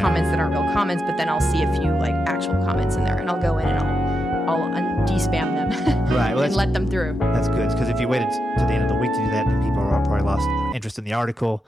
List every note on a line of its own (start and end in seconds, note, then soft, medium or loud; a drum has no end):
0.05 0.65 D#2 medium
0.05 1.07 F#3 medium
0.05 1.07 A#3 medium
0.05 1.07 C#4 medium
0.05 1.07 F4 medium
0.05 1.08 G#4 medium
0.05 0.46 G#5 loud
0.51 0.92 G#5 loud
0.75 muted fingered electric bass stroke soft
0.95 1.86 G#5 loud
1.39 1.78 C#2 medium
1.39 1.45 F3 medium
1.39 2.08 A#3 medium
1.39 2.08 C#4 medium
1.39 2.08 F4 medium
1.39 2.09 A#4 medium
1.46 2.11 F#3 medium
1.84 2.23 D#2 medium
1.84 2.76 F5 loud
2.28 2.73 F#3 medium
2.28 2.73 A#3 soft
2.28 2.73 C#4 medium
2.28 2.74 F4 medium
2.28 2.74 A#4 medium
2.53 2.71 F#2 medium
2.74 2.94 G1 medium
2.74 3.46 F#3 medium
2.74 3.46 B3 medium
2.74 3.46 D4 medium
2.74 3.47 E4 medium
2.74 3.47 A4 medium
2.74 3.63 F#5 loud
2.97 3.15 F#1 medium
3.42 3.60 G1 medium
3.63 4.22 F#1 medium
3.63 4.14 F3 medium
3.63 4.14 A#3 medium
3.63 4.14 C#4 medium
3.63 4.15 D#4 medium
3.63 4.15 G#4 loud
3.63 4.56 F#5 loud
4.31 4.81 F3 medium
4.31 4.82 A#3 medium
4.31 4.82 C#4 medium
4.31 4.82 D#4 medium
4.31 4.82 A#4 medium
4.31 muted fingered electric bass stroke soft
4.54 5.01 G#5 loud
4.97 5.36 G#1 medium
4.97 5.66 F#3 medium
4.97 5.66 A#3 medium
4.97 5.66 C#4 medium
4.97 5.66 D#4 medium
4.97 5.04 F4 medium
4.97 6.77 F#5 medium
5.05 5.70 F#4 medium
5.41 5.57 G#3 medium
5.41 5.57 A#3 medium
5.41 5.57 D#4 medium
5.66 muted fingered electric bass stroke soft
5.86 6.26 A#1 medium
5.86 6.88 F#3 medium
5.86 6.89 A#3 medium
5.86 6.89 C#4 medium
5.86 6.89 D#4 medium
5.86 6.89 F#4 medium
6.10 6.40 G#3 medium
6.10 6.40 A#3 medium
6.10 6.40 D#4 medium
6.56 6.77 B1 medium
6.77 7.16 A#1 medium
7.20 7.99 A1 medium
7.20 8.22 A3 medium
7.20 8.23 B3 medium
7.20 8.23 C#4 medium
7.20 8.23 E4 medium
7.20 8.23 G#4 medium
7.20 8.13 E5 medium
8.12 9.03 G#5 loud
8.56 8.95 B1 medium
8.56 9.24 A3 medium
8.56 9.25 B3 medium
8.56 9.25 C#4 medium
8.56 9.25 E4 medium
8.56 9.25 A4 medium
9.02 9.90 A5 loud
9.25 muted fingered electric bass stroke soft
9.46 9.84 B1 medium
9.46 9.90 A3 medium
9.46 9.90 B3 medium
9.46 9.90 C#4 medium
9.46 9.90 E4 soft
9.46 9.90 B4 medium
9.91 10.68 C#2 medium
9.91 10.63 F3 medium
9.91 10.63 B3 medium
9.91 10.63 C#4 medium
9.91 10.63 D#4 medium
9.91 10.63 G#4 medium
10.37 10.72 B5 medium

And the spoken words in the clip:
comments that aren't real comments but then i'll see a few like actual comments in there and i'll go in and i'll i'll un- de-spam them Right, well, and let them through That's good because if you waited to the end of the week to do that, then people are probably lost interest in the article